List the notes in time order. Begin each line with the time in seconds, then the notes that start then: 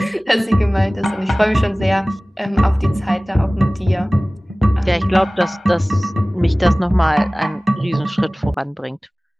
0.00 taiko high, high woodblock
0.39 taiko high
0.52 taiko, taiko low-mid, taiko high, high woodblock
0.77 taiko low-mid, taiko high
0.91 taiko high
1.03 taiko rim, taiko high, high woodblock
1.28 taiko rim, taiko, taiko high
1.42 taiko high
1.55 taiko, taiko low-mid, taiko high, high woodblock
1.80 taiko low-mid, taiko high
2.07 taiko high, high woodblock
2.46 taiko high
2.57 taiko, taiko low-mid, taiko mid, taiko high, high woodblock
2.84 taiko low-mid, taiko mid, taiko high, high woodblock
2.96 taiko high
3.09 taiko high, high woodblock
3.35 taiko, taiko low-mid, taiko mid, taiko high
3.48 taiko high
3.60 taiko, taiko low-mid, taiko mid, taiko high, high woodblock
3.87 taiko low-mid, taiko mid, taiko high
3.99 taiko high
4.12 taiko low-mid, taiko mid, taiko high, high woodblock
4.50 taiko high
4.61 taiko, taiko low-mid, taiko high, high woodblock
4.77 taiko high
4.88 taiko
5.01 taiko low-mid, taiko high, high woodblock
5.15 taiko rim, taiko high, high woodblock
5.27 taiko high
5.40 taiko rim, taiko high, high woodblock
5.53 taiko high
5.65 taiko low-mid, taiko high, high woodblock
5.78 taiko low-mid, taiko high
5.90 taiko low-mid, taiko high, high woodblock
6.03 taiko high, high woodblock
6.16 taiko low-mid, taiko high, high woodblock
6.29 taiko high
6.41 taiko, taiko low-mid, taiko high
6.54 taiko high
6.65 taiko, taiko mid, taiko high, high woodblock
6.80 taiko high
6.91 taiko, taiko high
7.04 taiko mid, high woodblock
7.17 taiko rim, taiko high, high woodblock
7.31 taiko high
7.42 taiko rim, taiko high, high woodblock
7.55 taiko high
7.67 taiko mid, taiko high, high woodblock
7.80 taiko mid, taiko high
7.92 taiko mid, taiko high, high woodblock
8.05 taiko high, high woodblock
8.18 taiko mid, taiko high, high woodblock
8.30 taiko high
8.43 taiko, taiko mid, taiko high